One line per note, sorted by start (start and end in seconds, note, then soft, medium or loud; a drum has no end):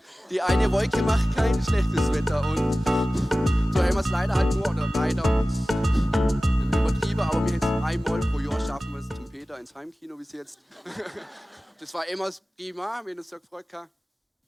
0.49 0.86 B1 loud
0.49 0.64 B3 medium
0.49 0.64 D4 medium
0.49 0.64 F#4 medium
0.49 0.64 A4 loud
0.49 kick loud
0.49 high agogo medium
0.49 shaker medium
0.79 shaker medium
0.93 1.31 A1 medium
0.93 1.08 B3 medium
0.93 1.08 D4 medium
0.93 1.08 F#4 medium
0.93 1.08 A4 medium
0.93 cross-stick loud
0.93 shaker medium
1.08 kick medium
1.08 high agogo medium
1.08 shaker medium
1.38 1.62 B1 medium
1.38 1.53 B3 medium
1.38 1.53 D4 medium
1.38 1.53 F#4 medium
1.38 1.53 A4 medium
1.38 kick medium
1.38 cross-stick medium
1.38 shaker medium
1.53 shaker medium
1.67 2.05 A1 medium
1.67 kick medium
1.67 high agogo medium
1.67 shaker medium
1.97 2.12 B3 medium
1.97 2.12 D4 medium
1.97 2.12 F#4 medium
1.97 2.13 A4 medium
1.97 kick medium
1.97 cross-stick medium
1.97 high agogo medium
1.97 shaker medium
2.13 2.25 A1 medium
2.13 shaker medium
2.27 2.52 F#1 medium
2.27 cross-stick medium
2.27 shaker medium
2.43 high agogo medium
2.57 2.81 A1 medium
2.57 2.72 B3 medium
2.57 2.72 D4 medium
2.57 2.72 F#4 medium
2.57 2.72 A4 medium
2.57 shaker medium
2.72 shaker medium
2.86 3.24 B1 loud
2.86 3.01 B3 medium
2.86 3.01 D4 medium
2.86 3.02 F#4 medium
2.86 3.02 A4 loud
2.86 high agogo medium
2.86 shaker medium
3.17 shaker medium
3.31 3.76 A1 medium
3.31 3.45 B3 medium
3.31 3.45 D4 medium
3.31 3.46 F#4 medium
3.31 3.46 A4 medium
3.31 cross-stick loud
3.31 shaker medium
3.46 kick medium
3.46 high agogo medium
3.46 shaker medium
3.75 4.00 D2 medium
3.75 3.90 B3 medium
3.75 3.91 D4 medium
3.75 3.91 F#4 medium
3.75 3.91 A4 medium
3.75 kick medium
3.75 shaker medium
3.91 shaker medium
4.05 4.43 B1 medium
4.05 high agogo medium
4.05 shaker medium
4.35 4.50 B3 medium
4.35 4.50 D4 medium
4.35 4.50 F#4 medium
4.35 4.50 A4 medium
4.35 kick medium
4.35 high agogo medium
4.35 shaker medium
4.51 4.62 B1 medium
4.51 shaker medium
4.65 4.89 A1 medium
4.65 cross-stick medium
4.65 shaker medium
4.81 high agogo medium
4.94 5.19 B1 medium
4.94 5.09 B3 medium
4.94 5.10 D4 medium
4.94 5.10 F#4 medium
4.94 5.10 A4 medium
4.94 shaker medium
5.10 shaker medium
5.24 5.62 B1 loud
5.24 5.39 A3 medium
5.24 5.39 C#4 medium
5.24 5.39 E4 medium
5.24 5.39 A4 medium
5.24 kick loud
5.24 high agogo medium
5.24 shaker medium
5.55 shaker medium
5.69 6.13 A1 medium
5.69 5.83 A3 medium
5.69 5.83 C#4 medium
5.69 5.83 E4 medium
5.69 5.83 A4 medium
5.69 cross-stick loud
5.69 shaker medium
5.84 kick loud
5.84 high agogo medium
5.84 shaker medium
6.13 6.38 C#2 medium
6.13 6.28 A3 medium
6.13 6.28 C#4 medium
6.13 6.28 E4 medium
6.13 6.29 A4 medium
6.13 kick loud
6.13 cross-stick medium
6.13 shaker medium
6.29 shaker medium
6.43 6.81 B1 medium
6.43 kick medium
6.43 high agogo medium
6.43 shaker medium
6.73 6.88 A3 medium
6.73 6.88 C#4 medium
6.73 6.88 E4 medium
6.73 6.88 A4 medium
6.73 kick medium
6.73 cross-stick medium
6.73 high agogo medium
6.73 shaker medium
6.88 7.00 B1 medium
6.88 shaker medium
7.02 7.27 A1 medium
7.02 cross-stick loud
7.02 shaker medium
7.19 high agogo medium
7.32 7.57 B1 medium
7.32 7.47 A3 medium
7.32 7.47 C#4 medium
7.32 7.47 E4 medium
7.32 7.47 A4 medium
7.32 shaker medium
7.48 shaker medium
7.62 7.99 B1 loud
7.62 7.77 A3 medium
7.62 7.77 C#4 medium
7.62 7.77 E4 medium
7.62 7.77 A4 loud
7.62 high agogo medium
7.62 shaker medium
7.92 shaker medium
8.06 8.51 A1 medium
8.06 8.21 A3 medium
8.06 8.21 C#4 medium
8.06 8.21 E4 medium
8.06 8.21 A4 medium
8.06 cross-stick loud
8.06 shaker medium
8.21 kick loud
8.21 high agogo medium
8.21 shaker medium
8.51 8.75 C#2 medium
8.51 8.66 A3 medium
8.51 8.66 C#4 medium
8.51 8.66 E4 medium
8.51 8.66 A4 medium
8.51 kick medium
8.51 shaker medium
8.67 shaker medium
8.80 9.18 B1 medium
8.80 high agogo medium
8.80 shaker medium
9.10 9.25 A3 medium
9.10 9.25 C#4 medium
9.10 9.26 E4 medium
9.10 9.26 A4 medium
9.10 kick medium
9.10 cross-stick medium
9.10 high agogo medium
9.10 shaker medium
9.26 9.38 B1 medium
9.26 shaker medium
9.40 9.65 A1 medium
9.40 snare medium
9.40 shaker medium
9.56 snare medium
9.56 high agogo medium
9.70 9.94 B1 medium
9.70 9.85 A3 medium
9.70 9.85 C#4 medium
9.70 9.85 E4 medium
9.70 9.85 A4 medium
9.70 snare medium
9.70 shaker medium
9.85 snare medium
9.85 shaker medium